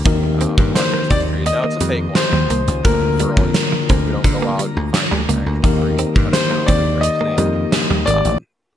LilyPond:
<<
  \new Staff \with { instrumentName = "Grand piano" } { \time 4/4 \key ees \major \tempo 4 = 86 r4 c''8 d''8 ees''4 c''4 | bes'2. r4 | r4 c''8 d''8 ees''4. d''8 | }
  \new Staff \with { instrumentName = "Tine electric piano" } { \time 4/4 \key ees \major <bes ees' ges' g' bes'>1 | <bes d' f' bes'>1 | <bes ees' g' bes'>2~ <bes ees' g' bes'>8 <bes ees' g' bes'>4. | }
  \new Staff \with { instrumentName = "Tine electric piano" } { \clef bass \time 4/4 \key ees \major ees4. r2 r8 | d4. r2 r8 | ees4. r2 r8 | }
  \new Staff \with { instrumentName = "Clean electric guitar" } { \time 4/4 \key ees \major ees'16 r16 c'16 r8 bes16 c'16 r8 bes16 g16 r8 g16 bes16 r16 | bes16 r16 g16 r8 f16 c'16 r8 bes16 g16 r8 g16 bes16 r16 | ees'16 r16 c'16 r8 bes16 c'16 r8 bes16 g16 r8 g16 bes16 r16 | }
  \new Staff \with { instrumentName = "Slap bass" } { \clef bass \time 4/4 \key ees \major ees,8. g,16 r8 ees,8. r16 f,8 r16 ees,16 c,16 des,16 | d,8. f,16 r8 d,8 d8 r16 d,16 r16 d,16 des,16 d,16 | ees,8. g,16 r8 ees,8. r16 f,8 r16 ees,16 aes,,16 a,,16 | }
  \new DrumStaff \with { instrumentName = "Drums" } \drummode { \time 4/4 <hh bd>8 hh16 bd16 <hh sn>8 <hh bd>8 hh8 hh8 <hh sn>8 hh16 hh16 | <hh bd>8 hh16 bd16 <hh sn>8 <hh bd>8 <hh bd>8 hh8 <hh sn>8 hh8 | <hh bd>8 hh16 bd16 <hh sn>8 <hh bd>8 hh8 hh8 <hh sn>8 hh16 hh16 | }
>>